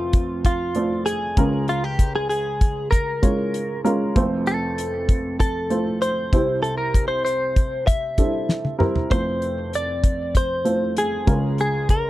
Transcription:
0.00 1.33 F1 medium
0.00 1.33 F2 medium
0.00 0.15 A3 medium
0.00 0.16 C4 medium
0.00 0.16 F4 medium
0.00 0.45 F4 medium
0.00 0.16 C5 medium
0.13 kick medium
0.13 closed hi-hat medium
0.45 1.05 F4 medium
0.45 kick medium
0.45 closed hi-hat medium
0.75 1.23 A3 medium
0.75 1.23 C4 soft
0.75 1.23 F4 soft
0.75 1.23 D5 medium
0.75 closed hi-hat medium
1.06 1.69 G#4 medium
1.06 closed hi-hat medium
1.37 3.81 C#2 soft
1.37 3.81 C#3 medium
1.37 2.37 G#3 medium
1.37 2.36 C#4 medium
1.37 2.37 F4 medium
1.37 2.37 A#4 medium
1.37 kick medium
1.37 closed hi-hat soft
1.68 1.84 F4 medium
1.68 closed hi-hat medium
1.84 2.15 G4 medium
1.99 kick medium
1.99 closed hi-hat medium
2.16 2.28 G#4 medium
2.29 2.90 G#4 medium
2.29 closed hi-hat medium
2.61 kick medium
2.61 closed hi-hat soft
2.91 3.80 A#4 medium
2.91 kick medium
2.91 closed hi-hat medium
3.22 3.70 G#3 medium
3.22 3.70 C#4 soft
3.22 3.70 F4 soft
3.22 3.70 C#5 medium
3.22 kick medium
3.22 closed hi-hat medium
3.54 closed hi-hat medium
3.84 4.08 G#3 medium
3.84 4.08 C#4 medium
3.84 4.09 F4 medium
3.84 4.09 A#4 medium
3.84 closed hi-hat soft
4.16 6.28 F1 medium
4.16 6.28 F2 medium
4.16 5.11 A3 medium
4.16 5.11 C4 medium
4.16 5.11 F4 medium
4.16 5.11 C5 medium
4.16 kick medium
4.16 closed hi-hat medium
4.47 5.36 A4 medium
4.47 closed hi-hat medium
4.78 closed hi-hat medium
5.09 kick medium
5.09 closed hi-hat medium
5.40 6.01 A4 medium
5.40 kick medium
5.40 closed hi-hat medium
5.70 6.18 A3 medium
5.70 6.18 C4 soft
5.70 6.18 F4 soft
5.70 6.18 C5 medium
5.70 closed hi-hat medium
6.02 6.62 C5 medium
6.02 closed hi-hat medium
6.33 8.76 C2 soft
6.33 8.76 C3 medium
6.33 7.32 G3 medium
6.33 7.32 C4 medium
6.33 7.32 E4 medium
6.33 7.32 C5 medium
6.33 kick medium
6.33 closed hi-hat medium
6.63 6.77 A4 medium
6.63 closed hi-hat medium
6.78 7.07 A#4 medium
6.94 kick medium
6.94 closed hi-hat medium
7.08 7.23 C5 medium
7.25 7.87 C5 medium
7.25 closed hi-hat medium
7.56 kick medium
7.56 closed hi-hat medium
7.87 8.76 E5 medium
7.87 kick medium
7.87 closed hi-hat medium
8.18 8.66 G3 medium
8.18 8.66 C4 soft
8.18 8.25 D4 soft
8.18 8.66 A4 medium
8.18 kick medium
8.18 closed hi-hat medium
8.25 8.69 E4 soft
8.49 snare soft
8.65 high tom soft
8.78 9.03 G3 medium
8.78 9.03 C4 medium
8.78 9.03 E4 medium
8.78 9.03 A#4 medium
8.78 mid tom medium
8.96 floor tom medium
9.10 11.23 F1 soft
9.10 11.23 F2 soft
9.10 10.06 A3 medium
9.10 10.06 C4 soft
9.10 10.06 F4 medium
9.10 10.06 C5 medium
9.10 9.75 C5 medium
9.10 kick medium
9.10 closed hi-hat medium
9.42 closed hi-hat medium
9.73 10.36 D5 medium
9.73 closed hi-hat medium
10.04 kick medium
10.04 closed hi-hat medium
10.35 10.98 C5 medium
10.35 kick medium
10.35 closed hi-hat medium
10.65 11.13 A3 medium
10.65 11.13 C4 medium
10.65 11.13 F4 soft
10.65 11.13 C5 medium
10.65 closed hi-hat medium
10.97 11.60 G#4 medium
10.97 closed hi-hat medium
11.27 12.10 C#2 soft
11.27 12.10 C#3 soft
11.27 12.10 G#3 medium
11.27 12.10 C#4 medium
11.27 12.10 F4 medium
11.27 12.10 A#4 medium
11.27 kick medium
11.27 closed hi-hat medium
11.58 11.90 G#4 medium
11.58 closed hi-hat medium
11.89 12.10 A#4 medium
11.89 kick medium
11.89 closed hi-hat medium

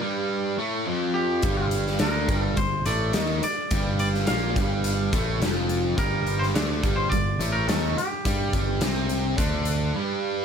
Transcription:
0.00 0.56 G2 medium
0.00 0.56 G3 medium
0.00 0.54 D5 medium
0.58 0.85 A2 medium
0.58 0.86 A3 medium
0.86 1.42 F2 medium
0.86 1.43 F3 medium
1.14 1.67 G4 loud
1.42 1.96 G1 medium
1.42 2.00 G2 medium
1.42 2.00 G3 medium
1.42 kick loud
1.42 closed hi-hat medium
1.71 closed hi-hat medium
1.87 snare soft
1.99 2.27 D2 medium
1.99 2.27 D3 medium
1.99 2.28 D4 medium
1.99 2.39 A#4 medium
1.99 snare loud
1.99 closed hi-hat medium
2.28 2.55 G1 medium
2.28 2.56 G2 medium
2.28 2.57 G3 medium
2.28 kick loud
2.28 closed hi-hat medium
2.39 2.54 A4 medium
2.57 2.84 G1 medium
2.57 2.80 G2 medium
2.57 2.84 C5 medium
2.57 kick medium
2.57 closed hi-hat medium
2.86 3.13 A1 medium
2.86 3.13 A2 medium
2.86 3.14 A3 medium
2.86 3.42 D5 medium
2.86 closed hi-hat medium
3.13 3.40 D#2 medium
3.13 3.41 D#3 medium
3.13 3.42 D#4 medium
3.13 snare loud
3.13 closed hi-hat medium
3.43 3.99 D5 medium
3.43 muted overdriven electric guitar stroke medium
3.43 muted picked electric bass stroke soft
3.43 closed hi-hat medium
3.71 4.24 G1 medium
3.71 4.27 G2 medium
3.71 4.28 G3 loud
3.71 kick loud
3.71 closed hi-hat medium
3.99 4.07 D5 medium
3.99 closed hi-hat medium
4.14 snare soft
4.27 4.55 A#1 medium
4.27 4.55 A#2 medium
4.27 4.56 A#3 medium
4.27 5.37 F5 medium
4.27 snare loud
4.27 closed hi-hat medium
4.55 5.10 G1 medium
4.55 5.12 G2 medium
4.55 5.12 G3 medium
4.55 kick loud
4.55 closed hi-hat medium
4.84 closed hi-hat medium
5.13 5.39 A1 medium
5.13 5.41 A2 medium
5.13 5.41 A3 medium
5.13 kick loud
5.13 closed hi-hat medium
5.40 5.94 F1 medium
5.40 5.97 F2 medium
5.40 5.97 F3 medium
5.40 snare loud
5.40 closed hi-hat medium
5.69 closed hi-hat medium
5.97 6.51 G1 medium
5.97 6.54 G2 medium
5.97 6.54 G3 loud
5.97 6.42 A#4 loud
5.97 kick medium
5.97 closed hi-hat medium
6.27 closed hi-hat soft
6.39 6.44 C5 medium
6.39 snare soft
6.53 6.81 D2 medium
6.53 6.82 D3 medium
6.53 6.83 D4 loud
6.53 6.96 D5 loud
6.53 snare loud
6.53 closed hi-hat medium
6.82 7.10 G1 medium
6.82 7.11 G2 medium
6.82 7.11 G3 medium
6.82 kick loud
6.82 closed hi-hat medium
6.96 7.09 C5 medium
7.10 7.39 G1 medium
7.10 7.35 G2 medium
7.10 7.55 D5 loud
7.10 kick medium
7.10 closed hi-hat medium
7.39 7.66 A1 medium
7.39 7.68 A2 medium
7.39 7.68 A3 loud
7.39 closed hi-hat medium
7.52 7.67 A#4 medium
7.67 7.95 D#2 medium
7.67 7.96 D#3 medium
7.67 7.96 D#4 medium
7.67 7.97 A4 medium
7.67 snare loud
7.67 closed hi-hat medium
7.96 8.78 G4 medium
7.96 muted picked electric bass stroke soft
7.96 muted overdriven electric guitar stroke medium
7.96 closed hi-hat medium
8.25 8.52 G2 medium
8.25 8.53 G3 medium
8.25 8.54 G4 medium
8.25 kick loud
8.25 closed hi-hat medium
8.53 8.79 G1 medium
8.53 8.81 G2 medium
8.53 8.82 G3 medium
8.53 kick medium
8.53 closed hi-hat medium
8.80 9.34 C2 medium
8.80 9.36 C3 medium
8.80 9.37 C4 medium
8.80 snare loud
8.80 closed hi-hat medium
9.09 closed hi-hat medium
9.37 9.92 D2 medium
9.37 9.94 D3 medium
9.37 9.94 D4 medium
9.37 kick medium
9.37 closed hi-hat medium
9.65 closed hi-hat medium
9.94 10.44 G2 medium
9.94 10.44 G3 medium

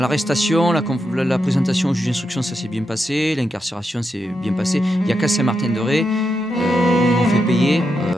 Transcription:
0.01 0.97 G#3 medium
0.96 2.04 F#3 medium
2.05 3.09 F3 medium
4.23 4.99 F#3 loud
5.01 5.80 G#3 loud
5.79 6.55 A3 loud
6.53 7.21 F3 loud
6.53 7.24 B3 loud
7.27 7.44 G#3 loud
7.45 7.62 F#3 loud
7.60 7.78 F3 loud
7.81 7.97 D3 loud
7.96 8.13 F3 loud

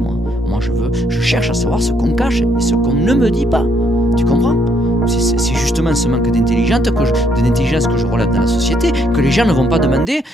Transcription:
0.00 4.30 A#1 medium
0.00 1.49 A#3 medium
0.00 10.05 A#3 medium
0.00 10.05 F4 medium
0.00 0.25 A#4 medium
0.00 1.48 A#4 medium
0.00 downlifter medium
0.26 1.66 A#4 medium
1.31 4.69 G#3 medium
1.49 2.19 A#3 medium
1.49 4.31 G#4 medium
1.67 2.54 A#4 medium
2.19 2.72 A#3 medium
2.55 3.07 A#4 medium
2.72 4.13 A#3 medium
3.08 4.49 A#4 medium
4.13 4.31 A#3 medium
4.31 9.94 A#1 medium
4.31 5.01 A#3 medium
4.31 7.13 A#4 medium
4.49 5.37 A#4 medium
5.02 5.54 A#3 medium
5.37 5.90 A#4 medium
5.55 7.13 A#3 medium
5.90 7.31 A#4 medium
6.96 9.77 G#3 medium
7.13 7.84 A#3 medium
7.13 9.95 C#5 medium
7.31 8.19 A#4 medium
7.84 8.37 A#3 loud
8.20 8.72 A#4 medium
8.37 9.96 A#3 medium
8.73 10.05 A#4 medium
9.79 10.05 G#3 medium
9.96 10.05 A#1 medium
9.96 10.05 A#3 medium

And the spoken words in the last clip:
Moi, moi, je veux, je cherche à savoir ce qu'on cache et ce qu'on ne me dit pas. Tu comprends? C'est- justement ce manque d'intelligence que, je, que relève dans la société, que les gens ne vont pas demander.